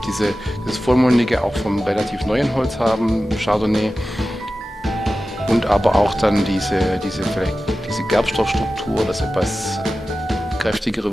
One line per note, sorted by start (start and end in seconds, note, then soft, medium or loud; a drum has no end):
0.01 0.28 B1 medium
0.01 0.16 A3 medium
0.01 0.16 D4 medium
0.01 0.17 G4 medium
0.01 0.17 B4 medium
0.01 closed hi-hat medium
0.01 tambourine medium
0.07 1.40 B5 loud
0.24 0.39 A3 medium
0.24 0.39 D4 medium
0.24 0.39 G4 medium
0.24 0.39 B4 medium
0.24 snare medium
0.24 clap medium
0.24 closed hi-hat medium
0.24 tambourine medium
0.45 0.55 G1 medium
0.45 0.60 A3 medium
0.45 0.61 D4 medium
0.45 0.61 G4 medium
0.45 0.61 A4 medium
0.45 kick medium
0.45 closed hi-hat medium
0.45 tambourine medium
0.57 0.83 A1 medium
0.67 0.82 A3 medium
0.67 0.82 D4 medium
0.67 0.83 G4 medium
0.67 0.83 B4 medium
0.67 snare loud
0.67 closed hi-hat medium
0.67 tambourine soft
0.88 1.15 A1 medium
0.88 1.03 A3 loud
0.88 1.03 D4 loud
0.88 1.03 G4 loud
0.88 1.04 B4 loud
0.88 kick medium
0.88 closed hi-hat medium
1.09 1.25 A3 loud
1.09 1.25 D4 loud
1.09 1.25 G4 loud
1.09 1.25 B4 loud
1.09 snare loud
1.09 clap medium
1.09 closed hi-hat medium
1.09 tambourine medium
1.32 1.42 E1 medium
1.32 1.47 A3 medium
1.32 1.48 D4 medium
1.32 1.48 G4 medium
1.32 1.48 B4 medium
1.32 1.80 D5 medium
1.32 kick medium
1.32 closed hi-hat medium
1.32 tambourine medium
1.45 1.53 C#2 medium
1.54 1.77 D2 loud
1.54 1.69 F#3 medium
1.54 1.69 D4 medium
1.54 1.70 E4 medium
1.54 1.70 A4 medium
1.54 kick loud
1.54 snare loud
1.54 closed hi-hat medium
1.54 tambourine soft
1.75 2.03 F#2 medium
1.75 1.91 F#3 medium
1.75 1.91 D4 medium
1.75 1.91 E4 medium
1.75 1.91 A4 medium
1.75 closed hi-hat medium
1.75 tambourine medium
1.80 2.24 F#5 medium
1.97 2.13 F#3 medium
1.97 2.13 D4 medium
1.97 2.13 E4 medium
1.97 2.13 A4 medium
1.97 snare loud
1.97 clap medium
1.97 closed hi-hat medium
1.97 tambourine loud
2.19 2.30 C#2 medium
2.19 2.35 F#3 medium
2.19 2.35 D4 medium
2.19 2.35 E4 medium
2.19 2.35 A4 medium
2.19 kick medium
2.19 closed hi-hat medium
2.19 tambourine medium
2.24 3.13 E5 medium
2.32 2.58 D2 medium
2.41 2.57 F#3 medium
2.41 2.57 D4 medium
2.41 2.57 E4 medium
2.41 2.57 A4 medium
2.41 snare loud
2.41 closed hi-hat medium
2.62 2.90 D2 medium
2.62 2.78 F#3 medium
2.62 2.79 D4 medium
2.62 2.79 E4 medium
2.62 2.79 A4 loud
2.62 kick medium
2.62 closed hi-hat medium
2.62 tambourine soft
2.85 3.00 F#3 loud
2.85 3.00 D4 loud
2.85 3.01 E4 medium
2.85 3.01 A4 loud
2.85 snare medium
2.85 clap loud
2.85 closed hi-hat medium
2.85 tambourine medium
3.08 3.17 A1 medium
3.08 3.23 F#3 medium
3.08 3.23 D4 medium
3.08 3.23 E4 medium
3.08 3.23 A4 medium
3.08 4.37 B4 medium
3.08 kick medium
3.08 closed hi-hat medium
3.08 tambourine medium
3.20 3.29 D2 medium
3.30 3.48 A1 loud
3.30 3.45 A3 medium
3.30 3.45 B3 medium
3.30 3.45 E4 medium
3.30 3.45 B4 medium
3.30 kick loud
3.30 snare loud
3.30 closed hi-hat medium
3.30 tambourine soft
3.51 3.78 B1 medium
3.51 3.66 A3 medium
3.51 3.66 B3 medium
3.51 3.66 E4 medium
3.51 3.67 B4 medium
3.51 closed hi-hat medium
3.51 tambourine medium
3.74 3.89 A3 medium
3.74 3.89 B3 medium
3.74 3.89 E4 medium
3.74 3.89 B4 medium
3.74 snare loud
3.74 clap medium
3.74 closed hi-hat medium
3.74 tambourine medium
3.96 4.05 G1 medium
3.96 4.11 A3 medium
3.96 4.11 B3 medium
3.96 4.11 E4 medium
3.96 4.12 B4 loud
3.96 4.17 B5 medium
3.96 kick medium
3.96 closed hi-hat medium
3.96 tambourine medium
4.07 4.16 A1 medium
4.17 4.33 A1 loud
4.17 4.33 A3 medium
4.17 4.33 B3 medium
4.17 4.34 E4 medium
4.17 4.34 B4 medium
4.17 4.33 A5 medium
4.17 kick loud
4.17 snare loud
4.17 crash medium
4.40 4.63 B5 loud
4.40 4.60 B6 medium
4.61 4.85 A5 medium
4.61 4.82 A6 medium
4.84 4.99 A1 medium
4.84 4.99 A3 medium
4.84 5.00 B3 medium
4.84 4.99 E4 medium
4.84 5.00 B4 medium
4.84 5.00 E5 medium
4.84 5.41 G5 medium
4.84 5.35 G6 medium
4.84 kick loud
4.84 snare medium
4.84 crash medium
5.06 5.23 G1 loud
5.06 5.21 D4 medium
5.06 5.21 G4 medium
5.06 5.22 B4 loud
5.06 kick loud
5.06 snare loud
5.06 crash loud
5.06 tambourine medium
5.28 5.43 D4 medium
5.28 5.43 G4 medium
5.28 5.43 B4 medium
5.28 closed hi-hat medium
5.28 tambourine medium
5.37 5.48 G1 loud
5.37 5.73 E5 loud
5.37 5.69 E6 medium
5.49 5.67 D2 medium
5.49 5.64 D4 medium
5.49 5.65 G4 medium
5.49 5.65 B4 medium
5.49 snare loud
5.49 clap loud
5.49 closed hi-hat medium
5.49 tambourine loud
5.70 5.88 G2 medium
5.70 5.86 D4 medium
5.70 5.86 G4 medium
5.70 5.87 B4 medium
5.70 5.93 F#5 loud
5.70 5.91 F#6 medium
5.70 kick loud
5.70 closed hi-hat medium
5.70 tambourine medium
5.83 closed hi-hat medium
5.92 6.11 E2 loud
5.92 6.08 D4 loud
5.92 6.09 G4 medium
5.92 6.27 G5 medium
5.92 6.23 G6 medium
5.92 kick loud
5.92 snare loud
5.92 closed hi-hat medium
5.92 tambourine soft
5.96 6.09 A4 loud
6.14 6.32 D2 medium
6.14 6.30 D4 medium
6.14 6.31 G4 medium
6.14 closed hi-hat medium
6.14 tambourine soft
6.18 6.31 B4 medium
6.25 6.57 E5 medium
6.25 6.56 E6 medium
6.36 6.54 C2 loud
6.36 6.52 D4 medium
6.36 6.52 G4 medium
6.36 6.52 B4 loud
6.36 snare loud
6.36 clap loud
6.36 closed hi-hat loud
6.36 tambourine loud
6.56 6.76 C#2 medium
6.56 6.74 D4 medium
6.56 6.74 G4 medium
6.56 6.99 F#6 medium
6.56 closed hi-hat medium
6.56 tambourine medium
6.61 6.74 B4 medium
6.61 7.01 F#5 loud
6.70 closed hi-hat soft
6.79 6.98 D2 loud
6.79 6.95 D4 medium
6.79 6.95 F#4 medium
6.79 6.95 A4 loud
6.79 kick loud
6.79 snare loud
6.79 closed hi-hat loud
6.79 tambourine soft
7.01 7.16 D4 medium
7.01 7.17 F#4 medium
7.01 7.17 A4 medium
7.01 7.22 D6 medium
7.01 closed hi-hat medium
7.01 tambourine medium
7.05 7.24 D5 medium
7.13 7.22 D2 loud
7.22 7.41 A1 medium
7.22 7.39 D4 medium
7.22 7.39 F#4 medium
7.22 7.39 B4 medium
7.22 7.45 E5 medium
7.22 7.44 E6 medium
7.22 snare loud
7.22 clap loud
7.22 closed hi-hat medium
7.22 tambourine loud
7.44 7.63 D3 loud
7.44 7.60 D4 medium
7.44 7.60 F#4 medium
7.44 7.61 A4 medium
7.44 7.92 D5 medium
7.44 7.86 D6 medium
7.44 kick medium
7.44 closed hi-hat medium
7.44 tambourine medium
7.57 closed hi-hat medium
7.67 7.85 B2 medium
7.67 7.82 D4 medium
7.67 7.82 F#4 medium
7.67 7.82 A4 loud
7.67 kick loud
7.67 snare loud
7.67 closed hi-hat loud
7.88 8.06 A2 medium
7.88 8.04 D4 medium
7.88 8.04 F#4 medium
7.88 8.05 A4 medium
7.88 8.12 B5 loud
7.88 8.09 B6 medium
7.88 closed hi-hat medium
8.09 8.28 B1 loud
8.09 8.25 D4 medium
8.09 8.26 F#4 medium
8.09 8.26 A4 loud
8.09 8.32 A5 medium
8.09 8.31 A6 medium
8.09 snare loud
8.09 clap loud
8.09 closed hi-hat medium
8.09 tambourine loud
8.31 8.50 C2 medium
8.31 8.48 D4 medium
8.31 8.48 F#4 medium
8.31 8.48 A4 medium
8.31 8.90 G5 loud
8.31 8.83 G6 medium
8.31 snare soft
8.31 closed hi-hat medium
8.31 tambourine medium
8.43 closed hi-hat soft
8.54 8.71 C#2 loud
8.54 8.69 C#4 medium
8.54 8.70 E4 medium
8.54 8.70 A4 loud
8.54 kick loud
8.54 snare loud
8.54 closed hi-hat medium
8.54 tambourine soft
8.76 8.92 C#4 medium
8.76 8.92 E4 medium
8.76 8.93 A4 medium
8.76 closed hi-hat medium
8.76 tambourine medium
8.87 8.96 C#2 loud
8.87 9.22 E5 medium
8.87 9.18 E6 medium
8.98 9.15 E1 medium
8.98 9.13 C#4 medium
8.98 9.14 E4 medium
8.98 9.14 A4 medium
8.98 snare loud
8.98 clap loud
8.98 closed hi-hat medium
8.98 tambourine loud
9.19 9.37 C#3 loud
9.19 9.35 C#4 medium
9.19 9.35 E4 medium
9.19 9.35 A4 medium
9.19 9.41 F#5 medium
9.19 9.41 F#6 medium
9.19 kick loud
9.19 closed hi-hat medium
9.19 tambourine medium
9.41 9.59 A2 medium
9.41 9.56 C#4 loud
9.41 9.57 E4 medium
9.41 9.57 A4 loud
9.41 kick loud
9.41 snare loud
9.41 closed hi-hat medium
9.63 9.81 G2 medium
9.63 9.78 C#4 medium
9.63 9.79 E4 medium
9.63 9.79 A4 medium
9.63 closed hi-hat medium
9.63 tambourine soft
9.76 10.10 E5 medium
9.76 10.06 E6 medium
9.85 10.03 D2 medium
9.85 10.01 C#4 medium
9.85 10.01 E4 medium
9.85 10.01 A4 loud
9.85 snare loud
9.85 clap loud
9.85 closed hi-hat loud
9.85 tambourine loud
10.07 10.25 D#2 loud
10.07 10.22 C#4 medium
10.07 10.23 E4 medium
10.07 10.23 A4 medium
10.07 10.54 F#5 medium
10.07 10.50 F#6 medium
10.07 snare soft
10.07 closed hi-hat medium
10.07 tambourine medium
10.19 closed hi-hat soft
10.29 10.46 E2 loud
10.29 10.44 E4 medium
10.29 10.45 G4 medium
10.29 10.45 B4 loud
10.29 kick loud
10.29 snare loud
10.29 closed hi-hat medium
10.29 tambourine medium
10.51 10.67 E4 medium
10.51 10.67 G4 medium
10.51 10.67 B4 medium
10.51 10.75 D5 medium
10.51 10.73 D6 medium
10.51 kick loud
10.51 closed hi-hat medium
10.51 tambourine medium
10.63 10.71 E2 loud
10.72 10.77 B1 medium
10.72 snare loud
10.72 clap loud
10.72 closed hi-hat medium
10.72 tambourine loud